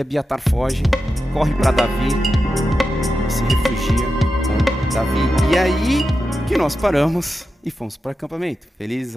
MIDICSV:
0, 0, Header, 1, 6, 480
1, 0, Start_track
1, 0, Key_signature, -4, "minor"
1, 0, Tempo, 468750
1, 474, Time_signature, 4, 2, 24, 8
1, 8995, End_track
2, 0, Start_track
2, 0, Title_t, "Synth texture"
2, 0, Program_c, 0, 99
2, 472, Note_on_c, 0, 84, 92
2, 8165, Note_off_c, 0, 84, 0
2, 8995, End_track
3, 0, Start_track
3, 0, Title_t, "Ambient pad"
3, 0, Program_c, 1, 92
3, 475, Note_on_c, 1, 56, 77
3, 476, Note_on_c, 1, 72, 85
3, 480, Note_on_c, 1, 65, 66
3, 480, Note_on_c, 1, 67, 73
3, 2375, Note_off_c, 1, 56, 0
3, 2376, Note_off_c, 1, 72, 0
3, 2377, Note_on_c, 1, 58, 77
3, 2378, Note_off_c, 1, 65, 0
3, 2381, Note_on_c, 1, 63, 72
3, 2381, Note_on_c, 1, 73, 86
3, 4279, Note_off_c, 1, 67, 0
3, 4286, Note_off_c, 1, 58, 0
3, 4289, Note_off_c, 1, 73, 0
3, 4320, Note_on_c, 1, 75, 85
3, 4323, Note_on_c, 1, 60, 75
3, 4323, Note_on_c, 1, 67, 73
3, 6189, Note_off_c, 1, 63, 0
3, 6218, Note_off_c, 1, 75, 0
3, 6219, Note_off_c, 1, 67, 0
3, 6220, Note_off_c, 1, 60, 0
3, 6241, Note_on_c, 1, 68, 68
3, 6241, Note_on_c, 1, 73, 89
3, 6243, Note_on_c, 1, 65, 71
3, 6245, Note_on_c, 1, 58, 81
3, 8138, Note_off_c, 1, 68, 0
3, 8139, Note_off_c, 1, 65, 0
3, 8139, Note_off_c, 1, 73, 0
3, 8141, Note_off_c, 1, 58, 0
3, 8995, End_track
4, 0, Start_track
4, 0, Title_t, "Upright piano"
4, 0, Program_c, 2, 0
4, 1631, Note_on_c, 2, 56, 95
4, 1671, Note_on_c, 2, 65, 92
4, 1715, Note_on_c, 2, 67, 104
4, 2362, Note_off_c, 2, 56, 0
4, 2382, Note_off_c, 2, 65, 0
4, 2404, Note_off_c, 2, 67, 0
4, 2506, Note_on_c, 2, 51, 82
4, 2548, Note_on_c, 2, 61, 72
4, 2588, Note_on_c, 2, 67, 86
4, 4283, Note_off_c, 2, 51, 0
4, 4304, Note_off_c, 2, 61, 0
4, 4324, Note_off_c, 2, 67, 0
4, 5475, Note_on_c, 2, 48, 99
4, 5518, Note_on_c, 2, 55, 93
4, 5557, Note_on_c, 2, 63, 112
4, 6204, Note_off_c, 2, 48, 0
4, 6226, Note_off_c, 2, 55, 0
4, 6245, Note_off_c, 2, 63, 0
4, 6349, Note_on_c, 2, 46, 82
4, 6395, Note_on_c, 2, 56, 75
4, 6435, Note_on_c, 2, 61, 92
4, 7636, Note_off_c, 2, 46, 0
4, 7652, Note_on_c, 2, 46, 82
4, 7657, Note_off_c, 2, 56, 0
4, 7672, Note_on_c, 2, 56, 75
4, 7680, Note_off_c, 2, 61, 0
4, 7693, Note_on_c, 2, 65, 90
4, 7779, Note_off_c, 2, 46, 0
4, 7790, Note_off_c, 2, 56, 0
4, 7800, Note_off_c, 2, 65, 0
4, 7801, Note_on_c, 2, 46, 76
4, 7825, Note_on_c, 2, 56, 72
4, 7845, Note_on_c, 2, 65, 83
4, 8130, Note_off_c, 2, 46, 0
4, 8143, Note_off_c, 2, 56, 0
4, 8153, Note_off_c, 2, 65, 0
4, 8995, End_track
5, 0, Start_track
5, 0, Title_t, "Detuned saw bass"
5, 0, Program_c, 3, 39
5, 478, Note_on_c, 3, 29, 87
5, 2379, Note_off_c, 3, 29, 0
5, 2396, Note_on_c, 3, 27, 85
5, 4298, Note_off_c, 3, 27, 0
5, 4316, Note_on_c, 3, 36, 90
5, 6218, Note_off_c, 3, 36, 0
5, 6237, Note_on_c, 3, 34, 94
5, 8139, Note_off_c, 3, 34, 0
5, 8995, End_track
6, 0, Start_track
6, 0, Title_t, "Drums"
6, 476, Note_on_c, 9, 36, 110
6, 579, Note_off_c, 9, 36, 0
6, 713, Note_on_c, 9, 82, 54
6, 816, Note_off_c, 9, 82, 0
6, 868, Note_on_c, 9, 36, 96
6, 952, Note_on_c, 9, 37, 108
6, 971, Note_off_c, 9, 36, 0
6, 1054, Note_off_c, 9, 37, 0
6, 1109, Note_on_c, 9, 36, 57
6, 1194, Note_on_c, 9, 82, 54
6, 1211, Note_off_c, 9, 36, 0
6, 1296, Note_off_c, 9, 82, 0
6, 1672, Note_on_c, 9, 82, 55
6, 1675, Note_on_c, 9, 36, 107
6, 1774, Note_off_c, 9, 82, 0
6, 1777, Note_off_c, 9, 36, 0
6, 1827, Note_on_c, 9, 37, 101
6, 1827, Note_on_c, 9, 75, 58
6, 1827, Note_on_c, 9, 82, 30
6, 1929, Note_off_c, 9, 37, 0
6, 1929, Note_off_c, 9, 75, 0
6, 1929, Note_off_c, 9, 82, 0
6, 2149, Note_on_c, 9, 82, 55
6, 2251, Note_off_c, 9, 82, 0
6, 2300, Note_on_c, 9, 75, 65
6, 2394, Note_on_c, 9, 36, 117
6, 2402, Note_off_c, 9, 75, 0
6, 2497, Note_off_c, 9, 36, 0
6, 2629, Note_on_c, 9, 82, 52
6, 2731, Note_off_c, 9, 82, 0
6, 2787, Note_on_c, 9, 36, 61
6, 2869, Note_on_c, 9, 37, 105
6, 2890, Note_off_c, 9, 36, 0
6, 2971, Note_off_c, 9, 37, 0
6, 3106, Note_on_c, 9, 82, 56
6, 3208, Note_off_c, 9, 82, 0
6, 3583, Note_on_c, 9, 75, 61
6, 3583, Note_on_c, 9, 82, 55
6, 3594, Note_on_c, 9, 36, 109
6, 3685, Note_off_c, 9, 75, 0
6, 3685, Note_off_c, 9, 82, 0
6, 3696, Note_off_c, 9, 36, 0
6, 3740, Note_on_c, 9, 37, 99
6, 3740, Note_on_c, 9, 82, 29
6, 3843, Note_off_c, 9, 37, 0
6, 3843, Note_off_c, 9, 82, 0
6, 3988, Note_on_c, 9, 36, 105
6, 4070, Note_on_c, 9, 82, 50
6, 4090, Note_off_c, 9, 36, 0
6, 4172, Note_off_c, 9, 82, 0
6, 4315, Note_on_c, 9, 36, 124
6, 4417, Note_off_c, 9, 36, 0
6, 4548, Note_on_c, 9, 82, 51
6, 4650, Note_off_c, 9, 82, 0
6, 4708, Note_on_c, 9, 36, 108
6, 4783, Note_on_c, 9, 37, 110
6, 4811, Note_off_c, 9, 36, 0
6, 4886, Note_off_c, 9, 37, 0
6, 4947, Note_on_c, 9, 36, 59
6, 5026, Note_on_c, 9, 82, 53
6, 5050, Note_off_c, 9, 36, 0
6, 5128, Note_off_c, 9, 82, 0
6, 5508, Note_on_c, 9, 82, 57
6, 5515, Note_on_c, 9, 36, 116
6, 5610, Note_off_c, 9, 82, 0
6, 5617, Note_off_c, 9, 36, 0
6, 5664, Note_on_c, 9, 37, 98
6, 5664, Note_on_c, 9, 75, 55
6, 5664, Note_on_c, 9, 82, 30
6, 5766, Note_off_c, 9, 37, 0
6, 5766, Note_off_c, 9, 75, 0
6, 5766, Note_off_c, 9, 82, 0
6, 5990, Note_on_c, 9, 82, 52
6, 6093, Note_off_c, 9, 82, 0
6, 6141, Note_on_c, 9, 75, 61
6, 6236, Note_on_c, 9, 36, 126
6, 6243, Note_off_c, 9, 75, 0
6, 6338, Note_off_c, 9, 36, 0
6, 6475, Note_on_c, 9, 82, 51
6, 6577, Note_off_c, 9, 82, 0
6, 6630, Note_on_c, 9, 36, 58
6, 6710, Note_on_c, 9, 37, 107
6, 6733, Note_off_c, 9, 36, 0
6, 6812, Note_off_c, 9, 37, 0
6, 6952, Note_on_c, 9, 82, 52
6, 7055, Note_off_c, 9, 82, 0
6, 7438, Note_on_c, 9, 36, 112
6, 7438, Note_on_c, 9, 75, 58
6, 7438, Note_on_c, 9, 82, 52
6, 7540, Note_off_c, 9, 36, 0
6, 7540, Note_off_c, 9, 75, 0
6, 7540, Note_off_c, 9, 82, 0
6, 7590, Note_on_c, 9, 37, 105
6, 7590, Note_on_c, 9, 82, 28
6, 7693, Note_off_c, 9, 37, 0
6, 7693, Note_off_c, 9, 82, 0
6, 7830, Note_on_c, 9, 36, 110
6, 7917, Note_on_c, 9, 82, 52
6, 7933, Note_off_c, 9, 36, 0
6, 8020, Note_off_c, 9, 82, 0
6, 8995, End_track
0, 0, End_of_file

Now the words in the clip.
Abiatar foge, corre para Davi e se refugia com Davi. E aí que nós paramos e fomos para o acampamento, felizes,